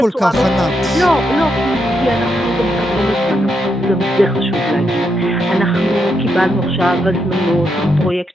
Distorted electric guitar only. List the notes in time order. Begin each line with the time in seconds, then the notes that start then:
0.34 C3 G3 C4 E4
0.69 C3 G3 C4 E4
0.86 C3 G3 C4 E4
1.04 C3 G3 C4 E4
1.39 C3 G3 C4 E4
1.57 C3 G3 C4 E4
1.74 A#2 D3 F3 A#3 F4
2.08 A#2 D3 F3 A#3 F4
2.26 A#2 D3 F3 A#3 F4
2.43 A#2 D3 F3 A#3 F4
2.79 A#2 D3 F3 A#3 F4
2.96 C3 G3 C4 E4
3.13 C3 G3 C4
3.30 C3 G3
3.48 C3 G3 C4
3.65 C3 G3
3.83 C3 G3
4.00 C3 G3 C4
4.17 C3 G3
4.35 C3 G3
4.53 A#2 F3 A#3
4.70 A#2 F3
4.88 A#2 F3 A#3
5.05 A#2 F3
5.22 A#2 F3
5.40 A#2 F3 A#3
5.57 A#2 F3
5.74 F2 C3 F3
5.92 F2 C3 F3
6.09 F2 C3
6.27 F2 C3 F3
6.44 F2 C3
6.62 F2 C3
6.80 F2 C3 F3
6.97 F2 C3
7.15 F2 C3
7.32 G2 D3 G3
7.49 G2 D3
7.65 G2 D3 G3
7.83 G2 D3
8.01 G2 D3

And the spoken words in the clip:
כל כך, ענת? לא, לא, כי, כי אנחנו גם מקבלים הזמנות, וגם זה חשוב להגיד. אנחנו קיבלנו עכשיו הזמנות עם פרויקט